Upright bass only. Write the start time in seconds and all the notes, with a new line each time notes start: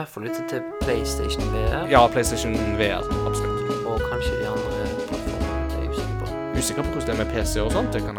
0.81 C#2
1.38 G#1
1.67 C#3
2.10 muted upright bass stroke
2.25 C#2
2.82 F#1
3.11 G#1
3.54 B1
3.97 C#2
4.25 B1
4.68 G#1
4.82 D#2
5.11 A1
5.25 B1
5.40 C#2
5.97 G#1
6.26 C#3
6.70 muted upright bass stroke
6.84 C#2
7.41 F#1
7.70 G#1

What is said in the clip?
hvert fall ute til PlayStation VR, Ja, PlayStation VR. Absolutt. og kanskje de andre plattformene. Det er jeg usikker på. Usikker på hvordan det er med PC og sånt. Det kan